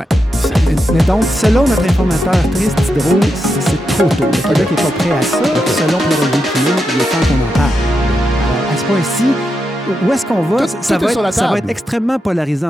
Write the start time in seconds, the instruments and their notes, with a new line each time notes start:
0.11 supersaw synth C#3 G#3 A#3 F4, synth arpeggio sound A#3, synth pluck C#4 G#4 A#4 C#5, kick, snare, closed hi-hat, riser
0.22 supersaw synth C#3 G#3 A#3 F4, synth arpeggio sound D#4
0.33 analog synth bass A#1, synth arpeggio sound A#2, open hi-hat
0.44 synth pluck C#4 G#4 A#4 C#5, synth arpeggio sound A#4, closed hi-hat
0.55 synth arpeggio sound A#3, kick, snare, closed hi-hat
0.66 synth arpeggio sound A#3, synth pluck C#4 G#4 A#4 C#5, closed hi-hat
0.77 analog synth bass A#1, supersaw synth C#3 G#3 A#3 F4, synth arpeggio sound A#3, kick, open hi-hat
0.88 analog synth bass A#1, supersaw synth C#3 G#3 A#3 F4, synth arpeggio sound F3, synth pluck C4 F4 G#4 C5, closed hi-hat
1.00 kick, snare, closed hi-hat
1.11 supersaw synth C#3 G#3 A#3 F4, synth arpeggio sound A#4
1.22 analog synth bass A#1, synth arpeggio sound F3, synth pluck C4 F4 G#4 C5, open hi-hat
1.33 closed hi-hat
1.44 supersaw synth C#3 G#3 A#3 F4, synth arpeggio sound A#3, kick, snare, closed hi-hat
1.55 synth arpeggio sound A#3, synth pluck C#4 G#4 A#4 C#5
1.66 analog synth bass A#1, supersaw synth C#3 G#3 A#3 F4, synth arpeggio sound C4, open hi-hat
1.77 synth arpeggio sound F3, synth pluck C4 C#4 F#4 C5, closed hi-hat
1.88 supersaw synth C#3 F#3 A#3 F#4, synth arpeggio sound F#3, kick, snare, closed hi-hat
2.00 supersaw synth C#3 F#3 A#3 F#4, synth pluck G#3 A#3 C#4 G#4, synth arpeggio sound C4
2.11 analog synth bass F#1, synth arpeggio sound F#2, open hi-hat
2.22 synth arpeggio sound F#4, closed hi-hat
2.33 synth arpeggio sound F#3, kick, snare, closed hi-hat
2.44 synth arpeggio sound F#3, synth pluck G#3 A#3 C#4 G#4, closed hi-hat
2.55 analog synth bass F#1, supersaw synth C#3 F#3 A#3 F#4, synth arpeggio sound F#3, open hi-hat
2.66 analog synth bass F#1, synth arpeggio sound C#3, supersaw synth C#3 F#3 A#3 F#4, closed hi-hat
2.77 synth pluck G#3 A#3 C#4 G#4, kick, snare, closed hi-hat
2.88 supersaw synth C#3 F#3 A#3 F#4, synth arpeggio sound F#4
3.00 analog synth bass F#1, synth arpeggio sound C#3, open hi-hat
3.11 synth pluck G#3 A#3 C#4 G#4, closed hi-hat
3.22 supersaw synth C#3 F#3 A#3 F#4, synth arpeggio sound F#3, kick, snare, closed hi-hat
3.33 synth arpeggio sound F#3
3.44 analog synth bass F#1, supersaw synth C#3 F#3 A#3 F#4, synth arpeggio sound G#3, synth pluck G#3 A#3 C#4 G#4, open hi-hat
3.55 synth arpeggio sound C#3, closed hi-hat
3.66 supersaw synth C#3 F3 G#3 F4, synth arpeggio sound C#4, synth pluck F4 G#4 C#5 F5, kick, snare, closed hi-hat
3.77 supersaw synth C#3 F3 G#3 F4, synth arpeggio sound F4
3.88 analog synth bass C#2, synth arpeggio sound C#3, snare, open hi-hat
4.00 synth pluck F4 G#4 C#5 F5, synth arpeggio sound C#5, closed hi-hat
4.11 synth arpeggio sound C#4, kick, snare, closed hi-hat
4.22 synth arpeggio sound C#4, synth pluck F4 G#4 C#5 F5, closed hi-hat
4.33 analog synth bass C#2, supersaw synth C#3 F3 G#3 F4, synth arpeggio sound C#4, kick, snare, open hi-hat
4.44 analog synth bass C#2, supersaw synth C#3 F3 G#3 F4, synth arpeggio sound G#3, synth pluck D#4 F4 G#4 D#5, closed hi-hat
4.55 kick, snare, closed hi-hat
4.66 supersaw synth C#3 F3 G#3 F4, synth arpeggio sound C#5
4.77 analog synth bass C#2, synth arpeggio sound G#3, synth pluck D#4 F4 G#4 D#5, snare, open hi-hat
4.89 closed hi-hat
5.00 supersaw synth C#3 F3 G#3 F4, synth arpeggio sound C#4, kick, snare, closed hi-hat
5.11 synth arpeggio sound C#4, synth pluck F4 G#4 C#5 F5
5.22 analog synth bass C#2, supersaw synth C#3 F3 G#3 F4, synth arpeggio sound D#4, snare, open hi-hat
5.33 synth arpeggio sound G#3, synth pluck D#4 F#4 A#4 D#5, closed hi-hat
5.44 supersaw synth D#3 F#3 A#3 F#4, synth arpeggio sound D#4, kick, snare, closed hi-hat
5.55 supersaw synth D#3 F#3 A#3 F#4, synth pluck C4 D#4 F#4 C5, synth arpeggio sound G#4, snare, closed hi-hat
5.66 analog synth bass D#2, synth arpeggio sound D#3, snare, open hi-hat
5.77 synth arpeggio sound D#5, snare, closed hi-hat
5.88 synth arpeggio sound D#4, kick, snare, closed hi-hat
6.00 synth pluck C4 D#4 F#4 C5, synth arpeggio sound D#4, snare, closed hi-hat
6.11 analog synth bass D#2, supersaw synth D#3 F#3 A#3 F#4, synth arpeggio sound D#4, snare, open hi-hat
6.22 analog synth bass D#2, supersaw synth D#3 F#3 A#3 F#4, synth arpeggio sound A#3, snare, closed hi-hat
6.33 synth pluck A#3 D#4 F#4 A#4, kick, snare, closed hi-hat
6.44 supersaw synth D#3 F#3 A#3 F#4, synth arpeggio sound D#5, snare
6.55 analog synth bass D#2, synth arpeggio sound F#4, snare, open hi-hat
6.66 synth arpeggio sound A#3, synth pluck A#3 D#4 F#4 A#4, snare, closed hi-hat
6.77 supersaw synth D#3 F#3 A#3 F#4, synth arpeggio sound G#4, kick, snare, closed hi-hat
6.88 synth arpeggio sound D#4, snare
7.00 analog synth bass D#2, supersaw synth D#3 F#3 A#3 F#4, synth pluck A#3 D#4 F#4 A#4, synth arpeggio sound D#4, snare, open hi-hat
7.11 synth arpeggio sound D#4, snare, closed hi-hat
7.22 analog synth bass A#1, supersaw synth C#3 G#3 A#3 F4, synth arpeggio sound A#3, synth pluck A#4, kick, snare
7.55 analog synth bass A#1, synth arpeggio sound A#3, synth pluck A#4, kick, crash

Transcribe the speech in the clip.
Mais, mais donc, selon notre informateur triste d'Hydro, c'est trop tôt. Le Québec n'est pas prêt à ça. Selon Pierre-Olivier Pinault, il est temps qu'on en parle. Oui. Alors, à ce point-ci, où est-ce qu'on va? Tout- ça, tout va être, ça va table. être extrêmement polarisant.